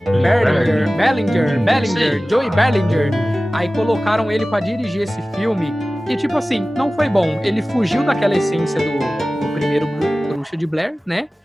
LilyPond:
\new Staff \with { instrumentName = "Nylon-string guitar" } { \time 3/4 \key d \minor \tempo 4 = 71 << { r2. | r2. | r2. | <a f'>8 <bes g'>8 <d' a'>16 <e' c''>16 <d' bes'>8 <d' a'>8 <bes g'>8 | } \\ { g,16 bes'16 bes16 d'16 e'16 d'16 bes16 d'16 bes16 bes'16 c''16 bes'16 | gis,16 d''16 d'16 e'16 fis'16 e'16 d'16 e'16 d'16 d''16 e''16 d''16 | a,16 d''16 d'16 f'16 g'16 f'16 d'16 f'16 a,16 cis''16 cis'16 e'16 | d16 a16 d'16 a8 a8 a8 d'16 a16 d'16 | } >> }